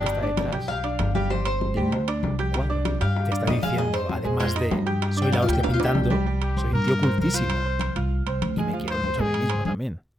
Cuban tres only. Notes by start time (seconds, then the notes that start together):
Already playing: D4
0.68 F5
1.15 F5
1.30 C5
1.46 C5
3.01 F5
3.48 D#5
3.63 F5
3.78 D#5
3.93 C5
4.40 G#3 F4
5.22 G5
5.32 F5
5.42 F4
5.53 G5
5.63 F5
5.74 F4
5.84 G4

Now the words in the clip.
que está detrás de un cuadro. Te está diciendo, además de soy la hostia pintando, soy un tío cultísimo y me quiero mucho a mí mismo también.